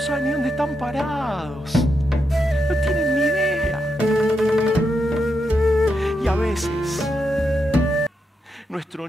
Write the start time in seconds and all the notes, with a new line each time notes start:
Already playing: D2 D5
0.07 darbuka ka
0.45 darbuka ka
0.64 darbuka ka
1.00 darbuka tek, frame drum
1.57 darbuka ka
1.75 C#2, darbuka dum, frame drum
2.12 darbuka tek, frame drum
2.31 E5
2.49 D5, darbuka ka
2.87 darbuka tek, frame drum
3.07 darbuka ka
3.45 darbuka ka
3.63 D3
3.82 darbuka ka
3.99 A3 A4, darbuka tek, frame drum
4.07 A3, darbuka ka
4.16 A3
4.20 A3, darbuka tek
4.29 A3, darbuka ka
4.37 A3 A4, darbuka tek
4.45 A3, darbuka ka
4.52 A3
4.58 A3, darbuka tek
4.67 C#4, darbuka ka
4.75 D2 A#3 A#4, frame drum, darbuka dum
4.97 darbuka ka
5.12 frame drum
5.17 darbuka tek
5.49 D2 A3 A4
5.87 G3 G4, darbuka tek, frame drum
6.09 darbuka ka
6.24 D2 F3 F4
6.62 F3 F4
6.99 C#4 C#5, darbuka tek, frame drum
7.19 darbuka ka
7.38 D2
7.74 D2 D4 D5, frame drum, darbuka dum
7.93 darbuka ka